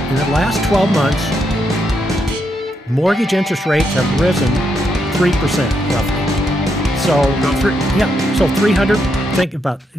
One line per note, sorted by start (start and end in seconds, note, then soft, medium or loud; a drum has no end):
0.00 0.15 F1 medium
0.00 0.54 F2 medium
0.00 0.54 C3 medium
0.00 0.16 F3 medium
0.00 0.17 F3 medium
0.00 0.55 F3 medium
0.00 0.17 A3 loud
0.00 0.18 A3 medium
0.00 0.17 C4 medium
0.00 0.17 C4 loud
0.00 0.22 C4 medium
0.00 0.16 F4 loud
0.00 0.17 F4 loud
0.15 0.34 F1 medium
0.15 0.35 F3 medium
0.15 0.36 A3 loud
0.15 0.36 C4 medium
0.15 0.37 F4 medium
0.15 snare medium
0.21 0.56 A5 loud
0.35 0.53 F1 loud
0.35 0.54 F3 loud
0.35 0.56 A3 loud
0.35 0.55 C4 loud
0.35 0.55 F4 loud
0.35 kick loud
0.35 ride medium
0.54 0.73 A1 loud
0.54 0.73 A2 loud
0.54 0.74 E3 loud
0.54 0.74 A3 loud
0.54 0.75 C4 loud
0.54 0.75 E4 loud
0.54 0.75 G5 medium
0.54 snare loud
0.65 kick medium
0.74 1.11 A1 loud
0.74 0.93 A2 medium
0.74 0.93 E3 medium
0.74 0.94 A3 medium
0.74 0.94 C4 medium
0.74 0.95 E4 loud
0.74 0.94 E5 loud
0.74 kick loud
0.74 ride medium
0.94 1.12 A2 loud
0.94 1.12 E3 medium
0.94 1.13 A3 loud
0.94 1.13 C4 loud
0.94 1.13 E4 loud
0.94 1.13 E5 loud
0.94 snare loud
1.12 1.30 A1 medium
1.12 1.31 A2 medium
1.12 1.31 E3 medium
1.12 1.32 A3 medium
1.12 1.33 C4 loud
1.12 1.32 E4 loud
1.12 1.32 D5 medium
1.12 kick loud
1.12 ride medium
1.31 1.50 G1 loud
1.31 1.50 A2 loud
1.31 1.51 E3 loud
1.31 1.51 A3 medium
1.31 1.52 C4 loud
1.31 1.51 E4 loud
1.31 1.54 C5 medium
1.31 snare loud
1.41 kick loud
1.50 1.69 A1 medium
1.50 1.69 A2 loud
1.50 1.70 E3 loud
1.50 1.70 A3 medium
1.50 1.70 C4 loud
1.50 1.71 E4 loud
1.50 kick medium
1.50 ride medium
1.54 1.71 A4 loud
1.69 1.88 A1 loud
1.69 1.88 A2 medium
1.69 1.88 E3 medium
1.69 1.89 A3 medium
1.69 1.89 C4 loud
1.69 1.90 E4 loud
1.69 1.93 G4 loud
1.69 snare loud
1.89 2.07 A1 medium
1.89 2.09 A2 medium
1.89 2.09 E3 loud
1.89 2.09 A3 loud
1.89 2.10 C4 loud
1.89 2.10 E4 loud
1.89 2.10 E4 medium
1.89 kick loud
1.89 ride medium
2.08 2.26 F1 loud
2.08 2.27 A2 medium
2.08 2.27 E3 loud
2.08 2.28 A3 loud
2.08 2.28 C4 loud
2.08 2.28 E4 medium
2.08 2.28 E4 loud
2.08 snare loud
2.18 kick medium
2.28 2.66 A4 loud
2.28 kick loud
2.28 crash loud
3.06 3.24 D5 loud
3.06 3.25 G5 loud
3.28 3.43 D5 medium
3.28 3.44 G5 loud
3.46 3.62 D5 medium
3.46 3.63 G5 medium
3.66 3.82 G5 loud
3.79 3.96 G1 loud
3.79 3.99 G2 medium
3.79 3.99 D3 loud
3.79 4.01 G3 medium
3.79 4.01 B3 loud
3.79 4.01 D4 loud
3.79 kick loud
3.79 crash loud
3.98 4.15 G1 loud
3.98 4.19 G2 loud
3.98 4.18 D3 loud
3.98 4.19 G3 loud
3.98 4.20 B3 loud
3.98 4.21 D4 loud
3.98 snare loud
4.02 4.21 B3 medium
4.02 4.18 B4 medium
4.18 4.34 G1 medium
4.18 4.36 G2 medium
4.18 4.36 D3 medium
4.18 4.37 G3 medium
4.18 4.38 B3 medium
4.18 4.55 D4 medium
4.18 4.39 D4 medium
4.18 4.54 D5 medium
4.18 kick loud
4.18 ride medium
4.36 4.54 G1 loud
4.36 4.54 G2 medium
4.36 4.55 D3 loud
4.36 4.56 G3 loud
4.36 4.56 B3 loud
4.36 4.56 D4 loud
4.36 snare loud
4.47 kick loud
4.55 4.72 G1 medium
4.55 4.73 G2 medium
4.55 4.75 D3 medium
4.55 4.93 F3 medium
4.55 4.75 G3 loud
4.55 4.75 B3 loud
4.55 4.76 D4 loud
4.55 4.95 F4 loud
4.55 kick medium
4.55 ride medium
4.75 4.91 G1 medium
4.75 4.93 G2 medium
4.75 4.94 D3 loud
4.75 4.95 G3 medium
4.75 4.94 B3 loud
4.75 4.95 D4 medium
4.75 snare loud
4.85 kick loud
4.91 5.27 D2 medium
4.91 5.13 G2 medium
4.91 5.13 D3 loud
4.91 5.12 G3 medium
4.91 5.11 G4 loud
4.91 kick loud
4.91 ride medium
4.95 5.15 G3 medium
4.95 5.15 B3 medium
4.95 5.15 D4 loud
5.11 5.32 G2 medium
5.11 5.32 D3 loud
5.11 5.32 F3 medium
5.11 5.29 F4 loud
5.11 snare loud
5.16 5.33 G3 medium
5.16 5.34 B3 loud
5.16 5.34 D4 loud
5.29 5.49 G1 medium
5.29 5.50 G2 loud
5.29 5.51 D3 medium
5.29 5.51 E3 loud
5.29 5.45 E4 loud
5.29 kick loud
5.34 5.51 G3 loud
5.34 5.51 B3 loud
5.34 5.51 D4 medium
5.34 ride medium
5.45 5.84 D4 loud
5.45 5.86 D5 medium
5.51 5.67 D2 loud
5.51 5.69 G2 medium
5.51 5.70 D3 loud
5.51 5.71 G3 loud
5.51 5.71 B3 loud
5.51 5.71 D4 loud
5.51 snare loud
5.70 6.03 G1 medium
5.70 5.89 G2 medium
5.70 5.89 D3 medium
5.70 5.90 G3 medium
5.70 5.90 B3 medium
5.70 5.91 D4 medium
5.70 kick loud
5.70 ride medium
5.85 6.60 D4 loud
5.90 6.08 G2 medium
5.90 6.08 D3 medium
5.90 6.10 G3 loud
5.90 6.09 B3 loud
5.90 6.10 D4 loud
5.90 6.62 D5 medium
5.90 snare loud
6.00 kick loud
6.08 6.40 G1 medium
6.08 6.28 G2 medium
6.08 6.29 D3 loud
6.08 6.30 G3 loud
6.08 6.30 B3 loud
6.08 6.31 D4 loud
6.08 kick medium
6.08 ride medium
6.26 6.45 G2 medium
6.26 6.47 G3 medium
6.26 snare loud
6.30 6.47 D3 medium
6.30 6.48 G3 medium
6.30 6.47 B3 medium
6.30 6.48 D4 loud
6.38 kick loud
6.47 6.79 G1 medium
6.47 6.64 G2 loud
6.47 6.65 D3 medium
6.47 6.66 G3 loud
6.47 6.65 B3 loud
6.47 6.65 D4 medium
6.47 kick loud
6.47 ride medium
6.66 6.84 G2 loud
6.66 6.84 D3 loud
6.66 6.86 G3 loud
6.66 6.84 B3 loud
6.66 6.85 D4 loud
6.66 snare loud
6.81 7.01 C2 loud
6.81 7.21 E3 medium
6.81 7.18 E4 loud
6.85 7.05 C3 medium
6.85 7.05 G3 medium
6.85 7.06 C4 loud
6.85 7.06 E4 loud
6.85 kick loud
6.85 ride medium
7.04 7.20 C2 medium
7.04 7.23 C3 medium
7.04 7.24 G3 loud
7.04 7.25 C4 loud
7.04 7.25 E4 loud
7.04 snare loud
7.23 7.39 C2 loud
7.23 7.41 C3 medium
7.23 7.41 G3 medium
7.23 7.43 C4 medium
7.23 7.42 E4 medium
7.23 kick loud
7.23 ride medium
7.37 7.58 C2 loud
7.37 7.80 C4 loud
7.42 7.59 C3 medium
7.42 7.60 G3 loud
7.42 7.61 C4 loud
7.42 7.61 E4 medium
7.42 7.78 C5 medium
7.42 snare loud
7.52 kick medium
7.60 7.78 C2 medium
7.60 7.78 C3 loud
7.60 7.79 G3 loud
7.60 7.80 C4 loud
7.60 7.79 E4 loud
7.60 kick loud
7.60 ride medium
7.78 7.96 C2 loud
7.78 7.96 C3 medium
7.78 7.97 G3 medium
7.78 7.99 C4 medium
7.78 7.99 D4 loud
7.78 7.98 E4 loud
7.78 snare loud
7.82 7.99 D5 medium
7.90 kick loud
7.97 8.32 G2 loud
7.97 8.16 C3 medium
7.97 8.16 G3 medium
7.97 8.14 C4 medium
7.97 8.18 C4 loud
7.97 8.17 E4 loud
7.97 8.18 C5 medium
7.97 kick loud
7.97 ride medium
8.15 8.36 C3 loud
8.15 8.36 G3 loud
8.15 8.53 C4 loud
8.15 8.38 C4 loud
8.15 8.37 E4 loud
8.15 8.55 C5 medium
8.19 snare loud
8.37 8.54 C2 medium
8.37 8.53 C3 loud
8.37 8.54 G3 medium
8.37 8.56 C4 loud
8.37 8.55 E4 loud
8.37 kick loud
8.37 ride medium
8.55 8.73 G2 medium
8.55 8.72 C3 loud
8.55 8.74 G3 loud
8.55 8.76 C4 loud
8.55 8.74 D4 loud
8.55 8.75 E4 loud
8.55 snare loud
8.59 8.76 D5 medium
8.74 9.08 C2 medium
8.74 8.91 C3 medium
8.74 8.95 E3 medium
8.74 8.92 G3 medium
8.74 8.94 C4 loud
8.74 8.93 E4 loud
8.74 8.94 E4 medium
8.74 kick loud
8.74 ride medium
8.92 9.10 C3 medium
8.92 9.11 G3 medium
8.92 9.31 G3 medium
8.92 9.12 C4 loud
8.92 9.12 E4 loud
8.92 9.30 G4 medium
8.92 snare loud
9.05 kick medium
9.11 9.43 C2 loud
9.11 9.28 C3 medium
9.11 9.29 G3 medium
9.11 9.31 C4 loud
9.11 9.30 E4 loud
9.11 kick loud
9.11 ride medium
9.15 9.43 C3 medium
9.15 9.43 G3 medium
9.30 9.43 C3 loud
9.30 9.43 G3 medium
9.30 9.43 C4 medium
9.30 9.43 E4 medium
9.30 snare loud
9.35 9.43 C3 medium